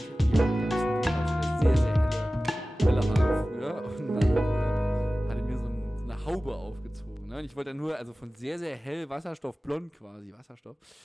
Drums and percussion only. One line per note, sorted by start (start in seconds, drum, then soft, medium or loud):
0.20 kick medium
0.20 closed hi-hat medium
0.34 kick loud
0.34 closed hi-hat medium
0.71 cross-stick soft
0.71 closed hi-hat medium
1.03 finger snap medium
1.03 cross-stick loud
1.03 closed hi-hat medium
1.28 closed hi-hat soft
1.43 closed hi-hat medium
1.62 kick medium
1.74 kick medium
1.74 closed hi-hat medium
1.96 kick medium
2.12 closed hi-hat medium
2.45 finger snap medium
2.45 cross-stick loud
2.45 closed hi-hat medium
2.80 kick loud
2.80 closed hi-hat medium
3.02 closed hi-hat medium
3.16 finger snap medium
3.16 kick loud
4.21 finger snap medium
4.21 kick loud